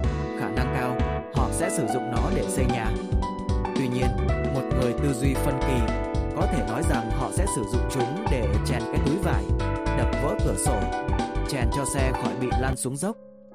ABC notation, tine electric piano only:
X:1
M:4/4
L:1/16
Q:"Swing 16ths" 1/4=113
K:Em
V:1 name="Tine electric piano"
[A,B,EF]2 z2 [A,B,EF]2 z [A,B,EF]2 z [A,B,DE]2 z4 | [G,B,DF] z [F,G,B,D]4- [F,G,B,D] z3 [G,B,DF]4 z2 | [A,B,EF] z [A,B,EF]4- [A,B,EF] z [B,DEA]2 [B,DEA]4 z2 | [DFGB] z [DEGB]4- [DEGB] z3 [DFGB]4 z2 |
[EFAB] z [EFAB]4- [EFAB] z [DEAB]2 [DEAB]4 z2 | [DFGB] z [DEGB]4- [DEGB] z3 [DFGB]4 z2 |]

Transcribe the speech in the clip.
khả năng cao họ sẽ sử dụng nó để xây nhà. Tuy nhiên, một người tư duy phân kỳ có thể nói rằng họ sẽ sử dụng chúng để chèn cái túi vải, đập vỡ cửa sổ, chèn cho xe khỏi bị lăn xuống dốc,